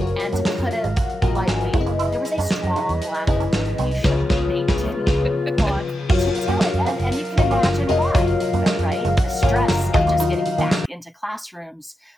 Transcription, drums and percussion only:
0.07 closed hi-hat soft
0.20 closed hi-hat medium
0.33 closed hi-hat medium
0.45 snare loud
0.58 closed hi-hat soft
0.71 closed hi-hat medium
0.84 closed hi-hat medium
0.96 kick medium
0.96 closed hi-hat medium
1.10 closed hi-hat soft
1.22 kick medium
1.22 closed hi-hat medium
1.35 closed hi-hat soft
1.48 snare loud
1.61 closed hi-hat soft
1.73 kick loud
1.73 closed hi-hat medium
1.87 closed hi-hat soft
2.00 closed hi-hat medium
2.12 closed hi-hat soft
2.25 closed hi-hat medium
2.38 closed hi-hat medium
2.51 snare loud
2.64 closed hi-hat soft
2.76 closed hi-hat medium
2.89 closed hi-hat soft
3.02 closed hi-hat medium
3.15 closed hi-hat soft
3.27 kick medium
3.27 closed hi-hat medium
3.40 closed hi-hat medium
3.53 snare loud
3.66 closed hi-hat soft
3.78 closed hi-hat medium
3.91 closed hi-hat soft
4.04 kick loud
4.04 snare loud
4.04 crash medium
4.30 kick loud
4.30 snare loud
4.68 kick loud
4.68 snare loud
5.07 kick loud
5.07 snare loud
5.58 kick loud
5.58 snare loud
5.58 crash medium
6.09 kick loud
6.09 crash loud
6.22 closed hi-hat soft
6.35 closed hi-hat medium
6.48 closed hi-hat medium
6.61 snare loud
6.61 tambourine medium
6.74 closed hi-hat medium
6.86 closed hi-hat medium
7.00 closed hi-hat medium
7.12 closed hi-hat loud
7.25 closed hi-hat medium
7.38 kick loud
7.38 closed hi-hat medium
7.51 closed hi-hat medium
7.63 snare loud
7.63 tambourine medium
7.76 closed hi-hat medium
7.89 closed hi-hat medium
8.02 closed hi-hat medium
8.15 kick loud
8.15 closed hi-hat loud
8.28 closed hi-hat medium
8.40 closed hi-hat medium
8.54 closed hi-hat medium
8.66 snare loud
8.66 tambourine medium
8.79 closed hi-hat medium
8.92 closed hi-hat medium
9.05 closed hi-hat medium
9.17 kick loud
9.17 closed hi-hat loud
9.30 closed hi-hat medium
9.43 kick loud
9.43 closed hi-hat medium
9.56 closed hi-hat medium
9.68 snare loud
9.68 tambourine medium
9.81 closed hi-hat soft
9.94 kick loud
9.94 closed hi-hat medium
10.07 closed hi-hat medium
10.20 closed hi-hat loud
10.33 closed hi-hat medium
10.46 closed hi-hat medium
10.58 closed hi-hat medium
10.71 snare loud
10.71 tambourine medium

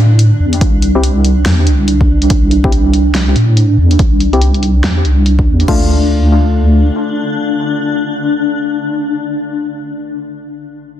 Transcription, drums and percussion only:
0.19 closed hi-hat medium
0.53 closed hi-hat medium
0.61 kick loud
0.61 closed hi-hat medium
0.82 closed hi-hat medium
1.04 closed hi-hat medium
1.25 closed hi-hat soft
1.46 snare loud
1.46 closed hi-hat medium
1.67 closed hi-hat medium
1.88 closed hi-hat medium
2.01 kick medium
2.22 closed hi-hat medium
2.30 kick loud
2.30 closed hi-hat medium
2.51 closed hi-hat medium
2.64 kick loud
2.72 closed hi-hat medium
2.94 closed hi-hat medium
3.15 snare loud
3.15 closed hi-hat medium
3.36 closed hi-hat medium
3.57 closed hi-hat medium
3.91 closed hi-hat medium
3.99 kick loud
3.99 closed hi-hat medium
4.20 closed hi-hat medium
4.33 closed hi-hat soft
4.42 closed hi-hat medium
4.54 closed hi-hat soft
4.63 closed hi-hat medium
4.84 snare loud
4.84 closed hi-hat medium
5.05 closed hi-hat medium
5.26 closed hi-hat medium
5.39 kick medium
5.60 closed hi-hat medium
5.68 kick loud
5.68 crash medium

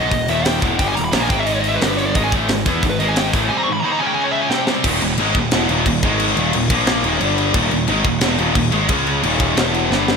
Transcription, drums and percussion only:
0.11 kick medium
0.11 open hi-hat medium
0.28 open hi-hat medium
0.45 snare loud
0.45 open hi-hat medium
0.62 kick loud
0.62 open hi-hat medium
0.79 kick loud
0.79 open hi-hat medium
0.97 open hi-hat medium
1.13 snare loud
1.13 open hi-hat medium
1.30 kick loud
1.30 open hi-hat medium
1.47 open hi-hat medium
1.64 open hi-hat medium
1.82 snare loud
1.82 open hi-hat medium
1.99 open hi-hat medium
2.15 kick loud
2.15 open hi-hat medium
2.32 kick loud
2.32 open hi-hat medium
2.49 snare loud
2.49 open hi-hat medium
2.66 kick loud
2.66 open hi-hat medium
2.83 kick medium
2.83 open hi-hat medium
3.00 open hi-hat medium
3.16 snare loud
3.16 open hi-hat medium
3.33 kick loud
3.33 open hi-hat medium
4.51 snare medium
4.67 snare medium
4.84 kick loud
4.84 crash loud
4.84 crash medium
5.01 crash medium
5.18 crash medium
5.35 kick loud
5.35 crash medium
5.51 snare loud
5.51 crash medium
5.69 crash medium
5.86 kick loud
5.86 crash loud
6.03 kick loud
6.03 crash medium
6.20 crash loud
6.37 crash medium
6.53 crash medium
6.70 kick loud
6.70 crash loud
6.87 snare loud
6.87 crash medium
7.04 crash medium
7.21 crash medium
7.38 crash medium
7.54 kick loud
7.54 crash medium
7.71 crash medium
7.88 crash medium
8.04 kick medium
8.04 crash medium
8.21 snare loud
8.21 crash medium
8.38 crash medium
8.55 kick medium
8.55 crash medium
8.72 crash medium
8.89 kick loud
8.89 crash medium
9.07 crash medium
9.23 crash medium
9.40 kick medium
9.40 crash medium
9.57 snare loud
9.57 crash medium
9.74 crash medium
9.92 snare medium
10.08 snare loud

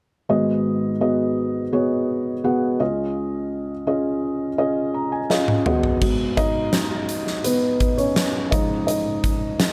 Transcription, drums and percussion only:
5.30 snare soft
5.48 high tom medium
5.66 mid tom medium
5.83 floor tom medium
6.01 kick medium
6.01 crash medium
6.37 kick medium
6.37 closed hi-hat medium
6.73 snare medium
6.73 closed hi-hat medium
7.09 closed hi-hat medium
7.27 snare soft
7.44 closed hi-hat medium
7.80 kick medium
7.80 closed hi-hat medium
7.98 closed hi-hat soft
8.16 snare medium
8.16 closed hi-hat medium
8.52 kick medium
8.52 closed hi-hat medium
8.88 closed hi-hat medium
9.24 kick medium
9.24 closed hi-hat medium
9.60 snare loud
9.60 closed hi-hat medium

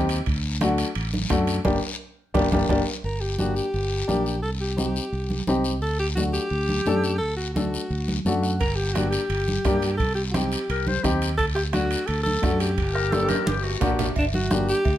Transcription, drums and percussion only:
0.09 high timbale medium
0.09 short guiro medium
0.26 bombo low medium
0.26 high timbale medium
0.26 long guiro medium
0.61 bombo rim medium
0.61 high conga medium
0.61 high timbale medium
0.61 short guiro medium
0.78 high timbale medium
0.78 short guiro medium
0.95 high timbale medium
0.95 long guiro medium
1.14 high conga medium
1.30 bombo low medium
1.30 bombo rim medium
1.30 high conga medium
1.30 high timbale medium
1.30 low timbale medium
1.30 short guiro medium
1.47 high timbale medium
1.47 short guiro medium
1.65 bombo low medium
1.65 high conga medium
1.65 high timbale medium
1.65 long guiro medium
2.35 bombo low medium
2.35 high conga medium
2.35 high timbale loud
2.35 long guiro medium
2.52 bombo low medium
2.52 high conga medium
2.52 high timbale medium
2.52 long guiro loud
2.68 bombo low medium
2.68 high conga medium
2.68 high timbale medium
2.68 long guiro medium
3.04 long guiro medium
3.38 high conga medium
3.38 short guiro medium
3.56 short guiro medium
3.74 long guiro medium
4.09 high conga medium
4.09 short guiro medium
4.26 short guiro medium
4.44 long guiro medium
4.78 high conga medium
4.78 short guiro medium
4.96 short guiro medium
5.13 long guiro medium
5.30 high conga medium
5.47 high conga medium
5.47 short guiro medium
5.64 short guiro medium
5.82 long guiro medium
6.17 high conga medium
6.17 short guiro medium
6.34 short guiro medium
6.50 long guiro medium
6.69 high conga medium
6.86 high conga medium
6.86 short guiro medium
7.04 short guiro medium
7.21 long guiro medium
7.56 high conga medium
7.56 short guiro medium
7.74 short guiro medium
7.91 long guiro medium
8.08 high conga medium
8.26 high conga medium
8.26 short guiro medium
8.43 short guiro medium
8.61 bombo low medium
8.61 high timbale medium
8.61 long guiro medium
8.95 bombo rim medium
8.95 high conga medium
8.95 high timbale medium
8.95 short guiro medium
9.12 high timbale medium
9.12 short guiro medium
9.30 high timbale medium
9.30 long guiro medium
9.48 high conga medium
9.65 bombo low medium
9.65 bombo rim medium
9.65 high conga medium
9.65 high timbale medium
9.65 low timbale medium
9.65 short guiro medium
9.82 high timbale medium
9.82 short guiro medium
10.00 bombo low medium
10.00 high timbale medium
10.00 long guiro medium
10.34 bombo rim medium
10.34 high conga medium
10.34 high timbale medium
10.34 short guiro medium
10.52 high timbale medium
10.52 short guiro medium
10.70 high timbale medium
10.70 long guiro medium
10.87 high conga medium
11.04 bombo low medium
11.04 bombo rim medium
11.04 high conga medium
11.04 high timbale medium
11.04 short guiro medium
11.22 high timbale medium
11.22 short guiro medium
11.39 bombo low medium
11.39 high timbale medium
11.39 long guiro medium
11.56 bombo rim medium
11.73 bombo rim medium
11.73 high conga medium
11.73 high timbale medium
11.73 short guiro medium
11.91 high timbale medium
11.91 short guiro medium
12.08 high timbale medium
12.08 long guiro medium
12.27 high conga medium
12.43 bombo low medium
12.43 bombo rim medium
12.43 high conga medium
12.43 high timbale medium
12.43 low timbale medium
12.43 short guiro medium
12.60 high timbale medium
12.60 short guiro medium
12.78 bombo low medium
12.78 high timbale medium
12.78 long guiro medium
12.95 bombo rim medium
13.12 bombo rim medium
13.12 high conga medium
13.12 high timbale medium
13.12 short guiro medium
13.29 high conga medium
13.29 high timbale medium
13.29 short guiro medium
13.46 high conga medium
13.46 high timbale medium
13.46 long guiro medium
13.63 low timbale medium
13.81 bombo low medium
13.81 bombo rim medium
13.81 low conga medium
13.81 low timbale medium
13.81 short guiro medium
13.99 low conga medium
13.99 low timbale medium
13.99 short guiro medium
14.16 bombo low medium
14.16 cowbell loud
14.16 long guiro medium
14.34 high conga medium
14.51 bombo rim medium
14.51 high conga medium
14.51 short guiro medium
14.69 short guiro medium
14.85 bombo low medium
14.85 cowbell medium
14.85 long guiro medium

